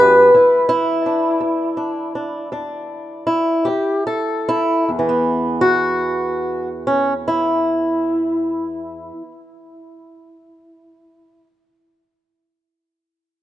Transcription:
0.00 0.34 F#2 medium
0.00 4.89 E3 soft
0.00 0.34 G4 medium
0.00 1.40 B4 loud
0.34 0.98 E2 medium
0.34 0.68 E4 soft
0.69 3.25 E4 loud
1.06 1.76 D4 soft
1.41 2.06 E2 medium
1.77 2.14 D4 soft
2.15 2.51 D4 soft
2.52 3.20 E2 medium
2.52 3.62 D4 soft
3.27 3.66 E4 medium
3.65 4.39 F2 medium
3.65 4.06 G4 medium
4.07 4.89 A4 medium
4.49 4.89 E4 loud
4.89 9.11 E2 medium
4.99 9.22 E3 medium
5.09 9.32 B3 medium
5.61 6.68 F#4 loud
6.87 7.13 C#4 medium
7.28 11.46 E4 medium

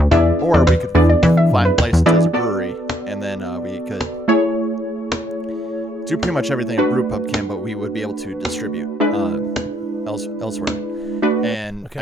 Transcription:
0.11 0.32 E2 loud
0.11 0.71 B3 medium
0.11 0.71 D4 medium
0.11 0.71 E4 medium
0.11 0.71 G#4 medium
0.11 0.72 D5 medium
0.11 0.35 E5 loud
0.11 cajon bass loud
0.26 cajon slap soft
0.39 cajon slap soft
0.54 0.74 E2 loud
0.54 0.65 D5 medium
0.54 cajon slap soft
0.67 0.79 B4 medium
0.67 cajon bass loud
0.67 cajon slap loud
0.67 cajon slap medium
0.82 cajon slap soft
0.95 1.15 E2 loud
0.95 1.75 B3 medium
0.95 1.75 D4 medium
0.95 1.75 E4 medium
0.95 1.75 G#4 medium
0.95 1.75 D5 medium
0.95 cajon slap soft
1.09 1.20 D5 medium
1.09 cajon slap soft
1.23 1.52 E3 loud
1.23 cajon bass loud
1.37 1.48 E5 medium
1.37 cajon slap soft
1.50 1.71 F#2 medium
1.50 cajon slap soft
1.65 1.76 B4 medium
1.65 cajon slap soft
1.78 1.84 E2 medium
1.78 cajon bass loud
1.78 cajon slap loud
1.78 cajon slap medium
1.93 2.03 E2 medium
2.06 2.26 E3 loud
2.06 2.26 B3 medium
2.06 2.26 D4 medium
2.06 2.26 E4 medium
2.06 2.26 G#4 medium
2.06 2.18 D5 medium
2.06 2.27 D5 medium
2.21 cajon slap soft
2.33 4.24 B3 medium
2.33 4.24 F#4 medium
2.33 4.24 A4 medium
2.33 4.25 D5 medium
2.90 cajon slap medium
4.01 cajon slap loud
4.28 6.74 A3 medium
4.28 6.74 E4 medium
4.28 6.74 G#4 medium
4.28 6.75 C#5 medium
5.12 cajon slap loud
6.23 cajon slap loud
6.78 8.96 A3 medium
6.78 8.96 D4 medium
6.78 8.97 F#4 medium
6.78 8.97 B4 medium
7.34 cajon slap loud
8.45 cajon slap medium
9.00 11.18 G#3 medium
9.00 11.19 D4 medium
9.00 11.19 E4 medium
9.00 11.19 B4 medium
9.56 cajon slap medium
10.67 cajon slap medium
11.22 11.56 A3 medium
11.22 11.56 D4 medium
11.22 11.56 F#4 medium
11.22 11.56 B4 medium

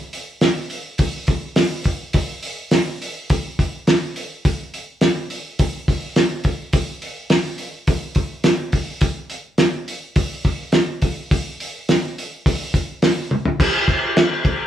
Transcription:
0.13 open hi-hat soft
0.41 snare loud
0.41 open hi-hat medium
0.70 open hi-hat soft
0.98 kick loud
0.98 open hi-hat medium
1.27 kick medium
1.27 open hi-hat soft
1.56 snare loud
1.56 open hi-hat medium
1.84 kick medium
1.84 open hi-hat medium
2.13 kick loud
2.13 open hi-hat medium
2.43 open hi-hat medium
2.71 snare medium
2.71 open hi-hat medium
3.02 open hi-hat soft
3.30 kick loud
3.30 open hi-hat medium
3.59 kick medium
3.59 open hi-hat soft
3.87 snare loud
3.87 open hi-hat medium
4.16 open hi-hat soft
4.45 kick loud
4.45 open hi-hat medium
4.74 open hi-hat soft
5.01 snare loud
5.01 open hi-hat medium
5.30 open hi-hat soft
5.59 kick loud
5.59 open hi-hat medium
5.88 kick medium
5.88 open hi-hat soft
6.16 snare loud
6.16 open hi-hat medium
6.44 kick medium
6.44 open hi-hat medium
6.73 kick loud
6.73 open hi-hat medium
7.02 open hi-hat soft
7.30 snare loud
7.30 open hi-hat medium
7.58 open hi-hat soft
7.87 kick loud
7.87 open hi-hat medium
8.15 kick medium
8.15 open hi-hat soft
8.44 snare loud
8.44 open hi-hat medium
8.72 kick medium
8.72 open hi-hat soft
9.01 kick loud
9.01 open hi-hat medium
9.30 open hi-hat soft
9.58 snare loud
9.58 open hi-hat medium
9.88 open hi-hat soft
10.16 kick loud
10.16 open hi-hat medium
10.45 kick medium
10.45 open hi-hat soft
10.72 snare loud
10.72 open hi-hat medium
11.02 kick medium
11.02 open hi-hat medium
11.31 kick loud
11.31 open hi-hat medium
11.60 open hi-hat medium
11.89 snare loud
11.89 open hi-hat medium
12.18 open hi-hat soft
12.46 kick loud
12.46 open hi-hat medium
12.74 kick medium
12.74 open hi-hat medium
13.02 snare loud
13.02 open hi-hat medium
13.31 high tom medium
13.45 floor tom medium
13.60 kick loud
13.60 crash loud
13.60 crash medium
13.88 kick medium
13.88 crash medium
14.17 snare loud
14.17 crash medium
14.45 kick medium
14.45 crash medium

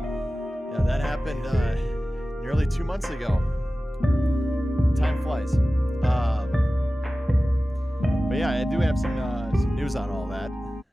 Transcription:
0.00 0.25 D#1 loud
0.00 3.48 A#3 medium
0.00 3.50 D#4 medium
0.00 3.51 F4 medium
0.00 3.52 G4 medium
0.00 3.99 G4 medium
0.00 1.00 D#5 loud
0.00 3.99 F5 medium
0.00 1.51 A#5 medium
0.00 7.99 D6 medium
0.00 closed hi-hat medium
0.53 closed hi-hat medium
0.78 1.50 D#1 loud
0.78 kick medium
1.03 1.50 C5 medium
1.03 clap loud
1.03 closed hi-hat medium
1.53 2.49 D#1 loud
1.53 2.57 A#4 loud
1.53 4.01 F6 medium
1.53 kick medium
1.53 open hi-hat medium
2.03 closed hi-hat medium
2.53 3.25 D#1 loud
2.53 kick medium
2.53 closed hi-hat medium
2.57 3.08 G#4 loud
3.02 4.00 C5 loud
3.02 clap loud
3.02 closed hi-hat medium
3.28 4.00 D#1 loud
3.28 kick medium
3.28 cross-stick medium
3.54 open hi-hat medium
4.00 4.75 C2 loud
4.00 7.98 A#3 medium
4.00 7.99 C4 medium
4.00 7.99 A#4 medium
4.00 7.99 D5 medium
4.00 5.04 D5 loud
4.00 10.83 C6 medium
4.00 kick loud
4.00 closed hi-hat medium
4.04 8.00 D4 medium
4.04 8.01 D#4 medium
4.08 8.02 G4 medium
4.53 closed hi-hat medium
4.79 5.50 C2 loud
4.79 kick loud
5.04 6.04 C5 medium
5.04 clap loud
5.04 closed hi-hat medium
5.53 6.01 C2 loud
5.53 kick loud
5.53 closed hi-hat medium
6.03 6.51 C2 loud
6.03 6.53 D5 loud
6.03 kick medium
6.03 closed hi-hat medium
6.53 7.25 C2 loud
6.53 8.04 D5 loud
6.53 kick medium
6.53 closed hi-hat medium
7.02 clap loud
7.02 closed hi-hat medium
7.29 8.00 C2 loud
7.29 kick loud
7.29 cross-stick medium
7.54 open hi-hat medium
8.00 8.75 G#1 loud
8.00 10.83 G#3 medium
8.00 10.83 A#3 medium
8.00 10.83 G5 medium
8.00 10.83 A#5 medium
8.00 kick loud
8.00 closed hi-hat medium
8.04 10.83 C4 medium
8.04 10.83 D#4 medium
8.04 9.04 D#5 loud
8.08 10.83 G5 medium
8.53 closed hi-hat medium
8.79 9.50 G#1 loud
8.79 kick medium
9.04 9.18 C5 medium
9.04 clap loud
9.04 closed hi-hat medium
9.53 10.83 G#1 loud
9.53 10.83 G#4 medium
9.53 kick medium
9.53 closed hi-hat medium
10.03 closed hi-hat medium
10.53 closed hi-hat medium

